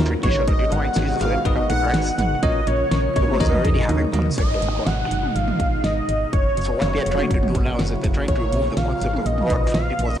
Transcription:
Already playing: analog synth pad D#3 F#3 A#3 C#4
0.00 fm bass D#2, tine electric piano D#4 F4 F#4 A#4
0.23 fm bass G#1, analog synth pad D#3 G#3 B3 F#4, tine electric piano D#4 F#4 G#4 B4, analog synth lead C#5, kick, closed hi-hat, mid tom
0.48 analog synth lead D#5, kick, closed hi-hat
0.72 fm bass G#1, tine electric piano D#4 F#4 G#4 B4, analog synth lead F#5, closed hi-hat
0.96 fm bass G#1, tine electric piano D#4 F#4 G#4 C#5, snare, closed hi-hat
1.21 fm bass G#1, tine electric piano D#4 F#4 G#4 B4, analog synth lead F5, closed hi-hat
1.45 fm bass G#1, tine electric piano D#4 F#4 G#4 B4, analog synth lead D#5, kick, closed hi-hat
1.70 fm bass A#1, tine electric piano D#4 F#4 G#4 B4, analog synth lead F#5, closed hi-hat
1.94 fm bass G#1, tine electric piano D#4 F#4 G#4 B4, snare, closed hi-hat
2.18 fm bass G#1, tine electric piano D#4 F#4 G#4 B4, analog synth lead F#5, closed hi-hat, mid tom
2.43 fm bass A#1, analog synth pad C#3 F3 A#3 F4, tine electric piano C#4 F4 A#4 C#5, analog synth lead D#5, kick, closed hi-hat
2.67 fm bass A#1, tine electric piano C#4 F4 A#4 C#5, analog synth lead C#5, closed hi-hat, cowbell
2.91 fm bass A#1, tine electric piano C#4 F4 A#4 C#5, snare, closed hi-hat
3.16 fm bass G#1, tine electric piano C#4 F4 A#4 C#5, analog synth lead C#5, kick, closed hi-hat, cowbell
3.28 mid tom
3.40 fm bass D#2, analog synth pad F#3 D#4, tine electric piano D#4 F#4 A#4 C#5, analog synth lead D#5, kick, closed hi-hat
3.52 mid tom
3.65 fm bass F2, tine electric piano D#4 F#4 A#4 D#5, kick, closed hi-hat
3.89 fm bass D#2, tine electric piano D#4 F#4 A#4 C#5, closed hi-hat, high tom
4.01 mid tom
4.13 fm bass D#2, tine electric piano D#4 F#4 A#4 D#5, closed hi-hat, mid tom
4.26 floor tom
4.38 fm bass G#1, analog synth pad B2 D#3 G#3 D#4, analog synth lead D#5, kick, closed hi-hat, downlifter
4.62 fm bass G#1, closed hi-hat
4.87 fm bass G#1, analog synth lead F#5, snare, closed hi-hat
5.11 fm bass F#1, closed hi-hat
5.23 mid tom
5.35 fm bass G#1, analog synth lead F5, closed hi-hat
5.48 mid tom
5.60 fm bass A#1, kick, closed hi-hat
5.84 fm bass G#1, analog synth lead D#5, snare, closed hi-hat
6.09 fm bass G#1, closed hi-hat
6.33 fm bass F#1, analog synth pad C#3 F#3 A#3 F#4, analog synth lead C#5, kick, closed hi-hat
6.57 fm bass F#1, closed hi-hat
6.82 fm bass F#1, analog synth lead C#5, snare, closed hi-hat
7.06 fm bass F1, closed hi-hat
7.18 mid tom
7.31 fm bass F#1, kick, closed hi-hat
7.43 mid tom
7.55 fm bass G#1, kick, closed hi-hat
7.79 fm bass F#1, snare, closed hi-hat
8.04 fm bass F#1, kick, closed hi-hat
8.28 fm bass A#1, analog synth pad F3 F4, analog synth lead C#5, kick, closed hi-hat
8.52 fm bass A#1, closed hi-hat
8.77 fm bass A#1, analog synth lead F5, snare, closed hi-hat
9.01 fm bass G#1, closed hi-hat
9.13 mid tom
9.26 fm bass A#1, analog synth lead D#5, closed hi-hat
9.38 mid tom
9.50 fm bass B1, kick, closed hi-hat
9.74 fm bass A#1, analog synth lead F5, snare, closed hi-hat
9.99 fm bass A#1, closed hi-hat
10.12 analog synth lead D#5

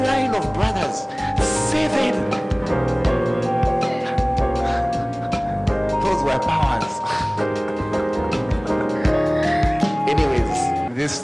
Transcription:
Already playing: upright bass G#1, upright piano G#3 D#4 G4 A#4 C5, vibraphone G5
0.05 closed hi-hat
0.26 closed hi-hat
0.42 upright bass G#1, closed hi-hat
0.63 kick, closed hi-hat
0.81 cross-stick, closed hi-hat
1.01 closed hi-hat
1.18 upright bass G1, upright piano G#5, closed hi-hat
1.36 upright piano G#3 D#4 G4 A#4, kick, closed hi-hat
1.41 upright piano C5
1.55 upright bass A#1, upright piano A#5, closed hi-hat
1.91 upright piano G3 G#3 D#4 A#4 D5 G#5, closed hi-hat
2.00 upright piano D#5
2.13 upright bass G#1, closed hi-hat
2.31 upright piano G5, cross-stick, closed hi-hat
2.50 upright bass G1, kick, closed hi-hat
2.66 upright piano G#3 D#4 G4 A#4 F5, closed hi-hat
2.71 upright bass B1, upright piano C5
2.88 closed hi-hat
3.05 upright bass A#1, upright piano A#3 F4 G4 C5 C#5, kick, closed hi-hat
3.26 closed hi-hat
3.42 vibraphone G5, closed hi-hat
3.63 upright piano A#3 F4 G4 C5, muted upright bass stroke, kick, closed hi-hat
3.67 upright piano C#5
3.81 cross-stick, closed hi-hat
4.00 closed hi-hat
4.18 upright bass C2, kick, closed hi-hat
4.37 upright piano A#3 F4 G4 C5, kick, closed hi-hat
4.41 upright piano C#5
4.50 vibraphone G5
4.55 closed hi-hat
4.60 vibraphone F5
4.93 upright bass A#1, closed hi-hat
5.13 closed hi-hat
5.32 upright bass G1, cross-stick, closed hi-hat
5.66 upright bass G#1, upright piano G#3 D#4 G4 A#4 C5, kick, closed hi-hat
5.73 vibraphone D#5
5.89 vibraphone A#5, closed hi-hat
6.05 closed hi-hat
6.42 upright bass G#1, closed hi-hat
6.63 kick, closed hi-hat
6.81 cross-stick, closed hi-hat
7.00 closed hi-hat
7.18 upright bass G#1, closed hi-hat
7.37 upright piano G#3 D#4 G4 A#4 C5, closed hi-hat
7.56 closed hi-hat
7.76 upright bass G#2, clean electric guitar G4 C5, closed hi-hat
7.91 upright piano G#3 D#4 G4 A#4 C5, closed hi-hat
7.96 upright bass F2
8.13 upright bass D#2, clean electric guitar F4 A#4, closed hi-hat
8.32 upright bass A#1, clean electric guitar C4 G4, cross-stick, closed hi-hat
8.51 clean electric guitar A#3 D#4, kick, closed hi-hat
8.67 upright bass E2, upright piano G#3 D#4 G4 A#4 C5, closed hi-hat
8.90 closed hi-hat
9.04 upright bass D#2, upright piano D#3 D#4 F4 G#4 C5, string section D#3 C#4 F4 G#4, vibraphone D#5, kick, closed hi-hat, shaker
9.14 upright piano C#5
9.26 closed hi-hat, shaker
9.43 vibraphone F5, snare, closed hi-hat, shaker
9.63 vibraphone F5, muted upright bass stroke, kick, closed hi-hat, shaker
9.80 vibraphone G#5, finger snap, snare, closed hi-hat, shaker
10.00 shaker
10.18 upright bass F2, kick, closed hi-hat, shaker
10.37 kick, closed hi-hat, shaker
10.50 vibraphone F#5
10.55 vibraphone G5, closed hi-hat, shaker
10.76 closed hi-hat, shaker

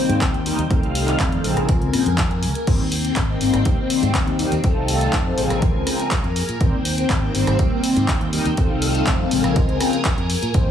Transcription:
Already playing: analog polysynth D#3 G3 A#3 C4, string machine C4 G5
0.09 fingered electric bass G#2, closed hi-hat
0.21 kick, cross-stick, clap, closed hi-hat
0.34 fingered electric bass D#2, closed hi-hat
0.46 analog polysynth D#3 G3 A#3 D#4, open hi-hat
0.58 fingered electric bass D#2, closed hi-hat
0.70 fingered electric bass F2, analog polysynth D#3 G3 A3 C4, string machine D#4 A4 F5, kick, closed hi-hat
0.83 fingered electric bass C2, closed hi-hat
0.95 open hi-hat
1.08 clap, closed hi-hat
1.20 fingered electric bass F2, kick, clap, closed hi-hat
1.32 analog polysynth D#3 G3 A3 C4, closed hi-hat
1.44 fingered electric bass A#1, analog polysynth C#3 F3 G#3 C4, string machine A#4 G#5, open hi-hat
1.57 fingered electric bass A#1, cross-stick, closed hi-hat
1.69 kick, closed hi-hat
1.81 fingered electric bass C#2, closed hi-hat
1.93 fingered electric bass A#2, analog polysynth C#3 F3 G#3 C4, cross-stick, open hi-hat
2.06 fingered electric bass F2, closed hi-hat
2.18 kick, clap, closed hi-hat
2.31 closed hi-hat
2.43 fingered electric bass C#2, open hi-hat
2.55 closed hi-hat
2.67 fingered electric bass G#1, analog polysynth D#3 G3 A#3 C4, string machine C4 G5, kick, closed hi-hat, crash, tambourine
2.80 fingered electric bass D#2
2.92 open hi-hat, tambourine
3.04 closed hi-hat, tambourine
3.16 fingered electric bass G#1, kick, clap, closed hi-hat, tambourine
3.29 analog polysynth D#3 G3 A#3 D#4
3.41 fingered electric bass G#1, analog polysynth D#3 G3 A#3 C4, open hi-hat, tambourine
3.54 fingered electric bass G#1, cross-stick, closed hi-hat, tambourine
3.65 analog polysynth D#3 G3 A#3 C4, kick, closed hi-hat, tambourine
3.90 open hi-hat, tambourine
4.03 fingered electric bass G#2, closed hi-hat, tambourine
4.15 kick, cross-stick, clap, closed hi-hat, tambourine
4.27 fingered electric bass D#2, closed hi-hat
4.39 analog polysynth D#3 G3 A#3 D#4, open hi-hat, tambourine
4.52 fingered electric bass D#2, closed hi-hat, tambourine
4.63 fingered electric bass F2, analog polysynth D#3 G3 A3 C4, string machine D#4 A4 F5, kick, closed hi-hat, tambourine
4.76 fingered electric bass C2
4.88 open hi-hat, tambourine
5.01 closed hi-hat, tambourine
5.13 fingered electric bass F2, kick, clap, closed hi-hat
5.25 analog polysynth D#3 G3 A3 C4
5.37 fingered electric bass A#1, analog polysynth C#3 F3 G#3 C4, string machine A#4 G#5, open hi-hat, tambourine
5.50 fingered electric bass A#1, cross-stick, closed hi-hat, tambourine
5.62 kick, closed hi-hat, tambourine
5.75 fingered electric bass C#2
5.86 analog polysynth C#3 F3 G#3 C4, cross-stick, open hi-hat, tambourine
6.00 closed hi-hat, tambourine
6.11 kick, clap, closed hi-hat, tambourine
6.24 fingered electric bass F2, closed hi-hat
6.36 open hi-hat, tambourine
6.49 fingered electric bass A#2, closed hi-hat, tambourine
6.60 fingered electric bass G#1, analog polysynth D#3 G3 A#3 C4, string machine C4 G5, kick, closed hi-hat, tambourine
6.73 fingered electric bass D#2
6.85 open hi-hat, tambourine
6.98 closed hi-hat, tambourine
7.10 fingered electric bass G#1, kick, clap, closed hi-hat, tambourine
7.22 analog polysynth D#3 G3 A#3 D#4
7.34 fingered electric bass G#1, analog polysynth D#3 G3 A#3 C4, open hi-hat, tambourine
7.47 fingered electric bass G#1, cross-stick, closed hi-hat, tambourine
7.58 analog polysynth D#3 G3 A#3 C4, kick, closed hi-hat, tambourine
7.84 open hi-hat, tambourine
7.96 fingered electric bass G#2, closed hi-hat, tambourine
8.08 kick, cross-stick, clap, closed hi-hat, tambourine
8.21 fingered electric bass D#2, closed hi-hat
8.32 analog polysynth D#3 G3 A#3 D#4, open hi-hat, tambourine
8.46 fingered electric bass D#2, closed hi-hat, tambourine
8.57 fingered electric bass F2, analog polysynth D#3 G3 A3 C4, string machine D#4 A4 F5, kick, closed hi-hat, tambourine
8.70 fingered electric bass C2
8.82 open hi-hat, tambourine
8.95 closed hi-hat, tambourine
9.06 fingered electric bass F2, kick, clap, closed hi-hat
9.19 analog polysynth D#3 G3 A3 C4
9.31 fingered electric bass A#1, analog polysynth C#3 F3 G#3 C4, string machine A#4 G#5, open hi-hat, tambourine
9.44 fingered electric bass A#1, cross-stick, closed hi-hat, tambourine
9.56 kick, closed hi-hat, tambourine
9.69 fingered electric bass C#2, closed hi-hat
9.80 analog polysynth C#3 F3 G#3 C4, cross-stick, open hi-hat, tambourine
9.93 closed hi-hat, tambourine
10.05 kick, clap, closed hi-hat, tambourine
10.18 fingered electric bass F2, closed hi-hat
10.30 open hi-hat, tambourine
10.42 fingered electric bass A#2, closed hi-hat, tambourine
10.54 fingered electric bass G#1, analog polysynth D#3 G3 A#3 C4, string machine C4 G5, kick, closed hi-hat, tambourine
10.67 fingered electric bass D#2

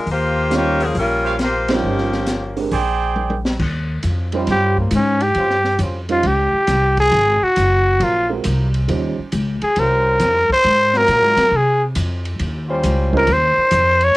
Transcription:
0.06 upright bass D#2, open hi-hat
0.11 saxophone section A#3 F4 G4 C5
0.50 grand piano G3 C#4 D#4 F4 C5, snare, closed hi-hat
0.55 saxophone section A#3 F4 G4 C#5
0.80 saxophone section F3 A#3 C#4 G#4, open hi-hat
0.95 upright bass A#1, saxophone section F4, open hi-hat
0.99 saxophone section G3 C#4 A#4
1.25 trumpet section G4 C5 C#5 F5
1.39 saxophone section A#3 F4 G4 C5, snare, closed hi-hat
1.68 grand piano G3 C#4 D#4 F4 C5, saxophone section C#4, snare, ride
1.72 saxophone section F3 A#3 G4
1.84 upright bass G1
1.98 snare
2.12 snare
2.27 snare, closed hi-hat
2.57 grand piano G#3 C4 D4 G4 A#4, open hi-hat
2.71 upright bass A#1, trumpet section G#4 C5 D5 G5, open hi-hat
3.16 high tom
3.30 high tom
3.45 snare
3.59 upright bass D#2, kick, crash
4.03 upright bass F2, hi-hat pedal, ride
4.32 grand piano G3 C#4 D#4 F4 C5, trombone section G3 C#4 F4 C5, ride
4.47 upright bass G2, snare, ride
4.51 trumpet G4
4.77 trumpet A#3, kick
4.91 upright bass G#2, hi-hat pedal, ride
4.95 trumpet C#4
5.20 trumpet G4, ride
5.35 upright bass G2, trombone section G3 C#4 F4 C5, ride
5.50 snare
5.64 snare
5.79 upright bass F2, trombone section G3 C#4 F4 C5, hi-hat pedal, ride
6.09 grand piano G3 C#4 D#4 F4 C5, trumpet F4, ride
6.23 upright bass C#2, trumpet G4, ride
6.53 muted upright bass stroke
6.67 upright bass C2, snare, hi-hat pedal, ride
6.97 trumpet G#4, kick, ride
7.12 upright bass G#1, ride
7.42 trumpet F#4, muted upright bass stroke
7.56 upright bass F#1, hi-hat pedal, ride
8.00 upright bass A#1, trombone section F#3 C4 F4 A#4, trumpet F4, ride
8.29 grand piano G#3 C4 F4 F#4 A#4
8.44 upright bass C2, hi-hat pedal, ride
8.74 ride
8.88 upright bass D#2, grand piano G3 C#4 D#4 F4 C5, ride
9.19 muted upright bass stroke
9.32 upright bass C#2, hi-hat pedal, ride
9.62 trumpet G#4, muted upright bass stroke, ride
9.76 upright bass C2, trombone section G3 C#4 F4 C5, trumpet A#4, ride
10.20 upright bass F2, snare, hi-hat pedal, ride
10.49 trumpet C5, muted upright bass stroke, kick
10.64 upright bass G#2, ride
10.93 trombone section F#3 C4 F4 A#4, trumpet A#4, snare
11.08 upright bass A#2, hi-hat pedal, ride
11.22 upright bass G#2
11.37 upright bass F#2, snare, ride
11.51 upright bass C3
11.56 trumpet G#4
11.95 upright bass F2, hi-hat pedal, ride
12.25 ride
12.39 upright bass D#2, ride
12.68 trombone section G3 C#4 F4 C5
12.83 upright bass C#2, hi-hat pedal, ride
13.12 grand piano G3 C#4 D#4 F4 C5, kick
13.17 trumpet A#4
13.27 upright bass D#2, ride
13.33 trumpet C5
13.57 muted upright bass stroke
13.71 upright bass F2, hi-hat pedal, ride
14.01 trumpet C#5, ride

